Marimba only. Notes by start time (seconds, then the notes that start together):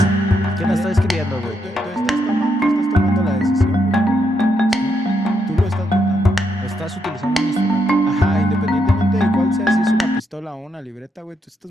0.00 G3
0.64 A3
1.96 B3
2.09 D4
2.29 A3
2.43 B3
2.62 D4
2.95 G3
3.08 A3
3.41 C4
3.74 G3
3.94 A3
4.07 C4
4.40 A3
4.60 A3
4.73 C4
5.06 G3
5.25 A3
5.92 G3
7.23 B3
7.37 D4
7.56 G3
7.70 B3
7.89 D4
8.22 G3
8.35 A3
8.68 C4
9.01 G3
9.21 A3
9.34 C4
9.67 A3
9.87 A3
10.00 C4